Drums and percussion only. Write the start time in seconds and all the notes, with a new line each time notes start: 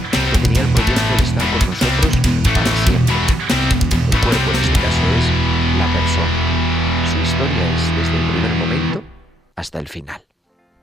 0.13 snare, ride
0.34 kick, ride
0.45 kick
0.55 kick, ride
0.77 kick, ride
0.87 kick
0.96 snare, ride
1.18 kick, ride
1.40 ride
1.61 kick, ride
1.81 snare, ride
2.02 kick, ride
2.13 kick
2.24 kick, ride
2.44 kick, ride
2.55 kick
2.65 snare, ride
2.86 kick, ride
3.07 ride
3.28 kick, ride
3.49 snare, ride
3.70 kick, ride
3.81 kick
3.91 kick, ride
4.12 kick, ride
4.23 kick
4.32 snare, ride
4.54 snare
4.64 floor tom
4.75 kick, crash